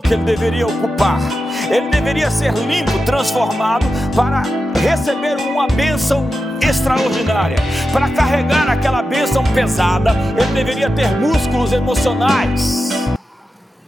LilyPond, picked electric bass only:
\new Staff \with { instrumentName = "Picked electric bass" } { \clef bass \time 6/8 \key e \minor \tempo 4. = 64 e,8 e,8 r8 d,8 r4 | a,,8 a,,8 r8 g,,8 r4 | g,,8 g,,8 r8 d,8 r4 | a,,8 a,,8 r8 fis,,8 r4 |
e,,4 e,8. g,,8 r8 b,,16 | a,,8 g,,4 a,,8 r16 a,,8 r16 | g,,4 g,8. g,,8 r8 b,,16 | }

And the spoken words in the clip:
que ele deveria ocupar. Ele deveria ser limpo, transformado para receber uma bênção extraordinária. Para carregar aquela bênção pesada, ele deveria ter músculos emocionais